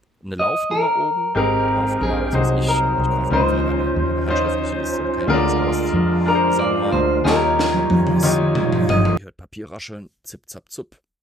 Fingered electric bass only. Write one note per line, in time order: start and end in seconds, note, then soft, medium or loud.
1.35 1.97 G#1 medium
2.01 2.31 A#1 medium
2.33 2.95 C2 medium
2.98 3.29 C2 medium
3.31 3.93 C#2 medium
3.96 4.95 D#2 medium
4.95 5.26 C#2 medium
5.28 5.90 D2 medium
5.93 6.88 F2 medium
6.92 7.23 D2 medium
7.25 7.87 D#2 medium
7.91 8.85 F2 medium
8.88 9.17 G1 medium